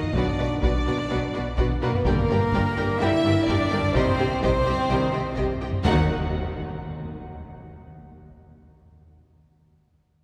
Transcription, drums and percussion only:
0, 0, Header, 1, 2, 480
1, 0, Start_track
1, 0, Tempo, 475059
1, 152, Time_signature, 4, 2, 24, 8
1, 10342, End_track
2, 0, Start_track
2, 0, Title_t, "Taiko and cinematic ensemble drums"
2, 21, Note_on_c, 9, 45, 56
2, 122, Note_off_c, 9, 45, 0
2, 141, Note_on_c, 9, 41, 110
2, 242, Note_off_c, 9, 41, 0
2, 268, Note_on_c, 9, 45, 66
2, 369, Note_off_c, 9, 45, 0
2, 634, Note_on_c, 9, 41, 97
2, 735, Note_off_c, 9, 41, 0
2, 992, Note_on_c, 9, 37, 45
2, 1093, Note_off_c, 9, 37, 0
2, 1595, Note_on_c, 9, 41, 91
2, 1696, Note_off_c, 9, 41, 0
2, 1709, Note_on_c, 9, 45, 65
2, 1810, Note_off_c, 9, 45, 0
2, 1951, Note_on_c, 9, 45, 64
2, 2052, Note_off_c, 9, 45, 0
2, 2067, Note_on_c, 9, 41, 111
2, 2168, Note_off_c, 9, 41, 0
2, 2191, Note_on_c, 9, 45, 65
2, 2292, Note_off_c, 9, 45, 0
2, 2434, Note_on_c, 9, 37, 45
2, 2535, Note_off_c, 9, 37, 0
2, 2546, Note_on_c, 9, 41, 100
2, 2647, Note_off_c, 9, 41, 0
2, 3509, Note_on_c, 9, 41, 87
2, 3610, Note_off_c, 9, 41, 0
2, 3634, Note_on_c, 9, 45, 62
2, 3735, Note_off_c, 9, 45, 0
2, 3870, Note_on_c, 9, 45, 63
2, 3971, Note_off_c, 9, 45, 0
2, 3990, Note_on_c, 9, 41, 116
2, 4092, Note_off_c, 9, 41, 0
2, 4114, Note_on_c, 9, 45, 64
2, 4215, Note_off_c, 9, 45, 0
2, 4472, Note_on_c, 9, 41, 98
2, 4573, Note_off_c, 9, 41, 0
2, 5433, Note_on_c, 9, 41, 86
2, 5534, Note_off_c, 9, 41, 0
2, 5547, Note_on_c, 9, 45, 64
2, 5648, Note_off_c, 9, 45, 0
2, 5786, Note_on_c, 9, 45, 61
2, 5887, Note_off_c, 9, 45, 0
2, 5905, Note_on_c, 9, 43, 99
2, 6006, Note_off_c, 9, 43, 0
2, 10342, End_track
0, 0, End_of_file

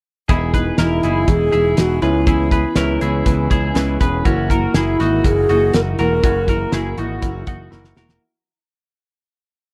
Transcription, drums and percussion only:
0, 0, Header, 1, 2, 480
1, 0, Start_track
1, 0, Tempo, 495050
1, 286, Time_signature, 4, 2, 24, 8
1, 9441, End_track
2, 0, Start_track
2, 0, Title_t, "Drums"
2, 283, Note_on_c, 9, 42, 66
2, 284, Note_on_c, 9, 36, 104
2, 380, Note_off_c, 9, 42, 0
2, 381, Note_off_c, 9, 36, 0
2, 521, Note_on_c, 9, 36, 77
2, 528, Note_on_c, 9, 42, 61
2, 618, Note_off_c, 9, 36, 0
2, 625, Note_off_c, 9, 42, 0
2, 756, Note_on_c, 9, 38, 104
2, 759, Note_on_c, 9, 42, 90
2, 853, Note_off_c, 9, 38, 0
2, 856, Note_off_c, 9, 42, 0
2, 1000, Note_on_c, 9, 42, 66
2, 1097, Note_off_c, 9, 42, 0
2, 1238, Note_on_c, 9, 42, 82
2, 1240, Note_on_c, 9, 36, 97
2, 1335, Note_off_c, 9, 42, 0
2, 1337, Note_off_c, 9, 36, 0
2, 1480, Note_on_c, 9, 42, 62
2, 1577, Note_off_c, 9, 42, 0
2, 1717, Note_on_c, 9, 42, 96
2, 1726, Note_on_c, 9, 38, 101
2, 1814, Note_off_c, 9, 42, 0
2, 1823, Note_off_c, 9, 38, 0
2, 1959, Note_on_c, 9, 42, 73
2, 2056, Note_off_c, 9, 42, 0
2, 2198, Note_on_c, 9, 42, 73
2, 2201, Note_on_c, 9, 36, 112
2, 2295, Note_off_c, 9, 42, 0
2, 2297, Note_off_c, 9, 36, 0
2, 2438, Note_on_c, 9, 36, 83
2, 2443, Note_on_c, 9, 42, 72
2, 2535, Note_off_c, 9, 36, 0
2, 2540, Note_off_c, 9, 42, 0
2, 2672, Note_on_c, 9, 38, 101
2, 2675, Note_on_c, 9, 42, 96
2, 2769, Note_off_c, 9, 38, 0
2, 2772, Note_off_c, 9, 42, 0
2, 2921, Note_on_c, 9, 42, 70
2, 3018, Note_off_c, 9, 42, 0
2, 3161, Note_on_c, 9, 36, 91
2, 3161, Note_on_c, 9, 42, 83
2, 3258, Note_off_c, 9, 36, 0
2, 3258, Note_off_c, 9, 42, 0
2, 3402, Note_on_c, 9, 36, 88
2, 3402, Note_on_c, 9, 42, 60
2, 3499, Note_off_c, 9, 36, 0
2, 3499, Note_off_c, 9, 42, 0
2, 3639, Note_on_c, 9, 42, 87
2, 3647, Note_on_c, 9, 38, 92
2, 3735, Note_off_c, 9, 42, 0
2, 3744, Note_off_c, 9, 38, 0
2, 3883, Note_on_c, 9, 42, 76
2, 3886, Note_on_c, 9, 36, 92
2, 3980, Note_off_c, 9, 42, 0
2, 3983, Note_off_c, 9, 36, 0
2, 4124, Note_on_c, 9, 36, 113
2, 4125, Note_on_c, 9, 42, 69
2, 4221, Note_off_c, 9, 36, 0
2, 4222, Note_off_c, 9, 42, 0
2, 4363, Note_on_c, 9, 36, 85
2, 4371, Note_on_c, 9, 42, 66
2, 4460, Note_off_c, 9, 36, 0
2, 4468, Note_off_c, 9, 42, 0
2, 4599, Note_on_c, 9, 38, 112
2, 4602, Note_on_c, 9, 42, 92
2, 4696, Note_off_c, 9, 38, 0
2, 4699, Note_off_c, 9, 42, 0
2, 4848, Note_on_c, 9, 42, 74
2, 4852, Note_on_c, 9, 38, 39
2, 4945, Note_off_c, 9, 42, 0
2, 4949, Note_off_c, 9, 38, 0
2, 5085, Note_on_c, 9, 36, 95
2, 5085, Note_on_c, 9, 42, 86
2, 5182, Note_off_c, 9, 36, 0
2, 5182, Note_off_c, 9, 42, 0
2, 5326, Note_on_c, 9, 42, 61
2, 5422, Note_off_c, 9, 42, 0
2, 5560, Note_on_c, 9, 42, 98
2, 5569, Note_on_c, 9, 38, 103
2, 5657, Note_off_c, 9, 42, 0
2, 5666, Note_off_c, 9, 38, 0
2, 5804, Note_on_c, 9, 42, 77
2, 5901, Note_off_c, 9, 42, 0
2, 6044, Note_on_c, 9, 42, 79
2, 6046, Note_on_c, 9, 36, 115
2, 6141, Note_off_c, 9, 42, 0
2, 6143, Note_off_c, 9, 36, 0
2, 6283, Note_on_c, 9, 36, 88
2, 6285, Note_on_c, 9, 42, 77
2, 6380, Note_off_c, 9, 36, 0
2, 6382, Note_off_c, 9, 42, 0
2, 6519, Note_on_c, 9, 38, 116
2, 6522, Note_on_c, 9, 42, 102
2, 6616, Note_off_c, 9, 38, 0
2, 6619, Note_off_c, 9, 42, 0
2, 6764, Note_on_c, 9, 42, 68
2, 6861, Note_off_c, 9, 42, 0
2, 7003, Note_on_c, 9, 42, 86
2, 7005, Note_on_c, 9, 36, 97
2, 7100, Note_off_c, 9, 42, 0
2, 7102, Note_off_c, 9, 36, 0
2, 7242, Note_on_c, 9, 42, 65
2, 7245, Note_on_c, 9, 36, 99
2, 7339, Note_off_c, 9, 42, 0
2, 7342, Note_off_c, 9, 36, 0
2, 7484, Note_on_c, 9, 38, 56
2, 7581, Note_off_c, 9, 38, 0
2, 7605, Note_on_c, 9, 38, 56
2, 7702, Note_off_c, 9, 38, 0
2, 7724, Note_on_c, 9, 38, 94
2, 7821, Note_off_c, 9, 38, 0
2, 7844, Note_on_c, 9, 38, 91
2, 7941, Note_off_c, 9, 38, 0
2, 9441, End_track
0, 0, End_of_file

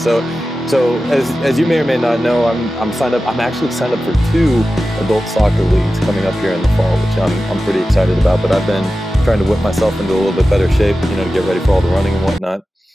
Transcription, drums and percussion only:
0, 0, Header, 1, 2, 480
1, 0, Start_track
1, 0, Tempo, 625652
1, 1261, Time_signature, 4, 2, 24, 8
1, 9499, End_track
2, 0, Start_track
2, 0, Title_t, "Drums"
2, 3182, Note_on_c, 9, 36, 105
2, 3182, Note_on_c, 9, 46, 77
2, 3258, Note_off_c, 9, 46, 0
2, 3259, Note_off_c, 9, 36, 0
2, 3424, Note_on_c, 9, 46, 53
2, 3501, Note_off_c, 9, 46, 0
2, 3660, Note_on_c, 9, 46, 71
2, 3664, Note_on_c, 9, 38, 105
2, 3737, Note_off_c, 9, 46, 0
2, 3740, Note_off_c, 9, 38, 0
2, 3905, Note_on_c, 9, 46, 51
2, 3982, Note_off_c, 9, 46, 0
2, 4140, Note_on_c, 9, 36, 107
2, 4141, Note_on_c, 9, 46, 81
2, 4217, Note_off_c, 9, 36, 0
2, 4218, Note_off_c, 9, 46, 0
2, 4265, Note_on_c, 9, 38, 36
2, 4342, Note_off_c, 9, 38, 0
2, 4377, Note_on_c, 9, 46, 54
2, 4378, Note_on_c, 9, 36, 72
2, 4454, Note_off_c, 9, 46, 0
2, 4455, Note_off_c, 9, 36, 0
2, 4616, Note_on_c, 9, 46, 71
2, 4620, Note_on_c, 9, 38, 118
2, 4693, Note_off_c, 9, 46, 0
2, 4697, Note_off_c, 9, 38, 0
2, 4742, Note_on_c, 9, 38, 30
2, 4819, Note_off_c, 9, 38, 0
2, 4857, Note_on_c, 9, 46, 52
2, 4933, Note_off_c, 9, 46, 0
2, 5096, Note_on_c, 9, 46, 78
2, 5098, Note_on_c, 9, 36, 109
2, 5172, Note_off_c, 9, 46, 0
2, 5175, Note_off_c, 9, 36, 0
2, 5339, Note_on_c, 9, 46, 50
2, 5415, Note_off_c, 9, 46, 0
2, 5578, Note_on_c, 9, 46, 75
2, 5582, Note_on_c, 9, 38, 101
2, 5655, Note_off_c, 9, 46, 0
2, 5658, Note_off_c, 9, 38, 0
2, 5820, Note_on_c, 9, 46, 52
2, 5896, Note_off_c, 9, 46, 0
2, 6059, Note_on_c, 9, 46, 73
2, 6060, Note_on_c, 9, 36, 113
2, 6136, Note_off_c, 9, 46, 0
2, 6137, Note_off_c, 9, 36, 0
2, 6299, Note_on_c, 9, 46, 56
2, 6300, Note_on_c, 9, 36, 70
2, 6376, Note_off_c, 9, 46, 0
2, 6377, Note_off_c, 9, 36, 0
2, 6538, Note_on_c, 9, 46, 72
2, 6542, Note_on_c, 9, 38, 115
2, 6614, Note_off_c, 9, 46, 0
2, 6618, Note_off_c, 9, 38, 0
2, 6780, Note_on_c, 9, 46, 50
2, 6857, Note_off_c, 9, 46, 0
2, 7015, Note_on_c, 9, 46, 66
2, 7020, Note_on_c, 9, 36, 106
2, 7092, Note_off_c, 9, 46, 0
2, 7097, Note_off_c, 9, 36, 0
2, 7262, Note_on_c, 9, 46, 52
2, 7338, Note_off_c, 9, 46, 0
2, 7498, Note_on_c, 9, 46, 74
2, 7502, Note_on_c, 9, 38, 101
2, 7574, Note_off_c, 9, 46, 0
2, 7578, Note_off_c, 9, 38, 0
2, 7745, Note_on_c, 9, 46, 52
2, 7822, Note_off_c, 9, 46, 0
2, 7980, Note_on_c, 9, 46, 80
2, 7982, Note_on_c, 9, 36, 98
2, 8057, Note_off_c, 9, 46, 0
2, 8059, Note_off_c, 9, 36, 0
2, 8221, Note_on_c, 9, 36, 80
2, 8222, Note_on_c, 9, 46, 57
2, 8298, Note_off_c, 9, 36, 0
2, 8299, Note_off_c, 9, 46, 0
2, 8460, Note_on_c, 9, 46, 75
2, 8463, Note_on_c, 9, 38, 103
2, 8536, Note_off_c, 9, 46, 0
2, 8540, Note_off_c, 9, 38, 0
2, 8585, Note_on_c, 9, 38, 33
2, 8662, Note_off_c, 9, 38, 0
2, 8700, Note_on_c, 9, 46, 55
2, 8777, Note_off_c, 9, 46, 0
2, 8938, Note_on_c, 9, 46, 75
2, 8940, Note_on_c, 9, 36, 106
2, 9014, Note_off_c, 9, 46, 0
2, 9017, Note_off_c, 9, 36, 0
2, 9178, Note_on_c, 9, 46, 56
2, 9254, Note_off_c, 9, 46, 0
2, 9417, Note_on_c, 9, 46, 71
2, 9421, Note_on_c, 9, 38, 98
2, 9494, Note_off_c, 9, 46, 0
2, 9497, Note_off_c, 9, 38, 0
2, 9499, End_track
0, 0, End_of_file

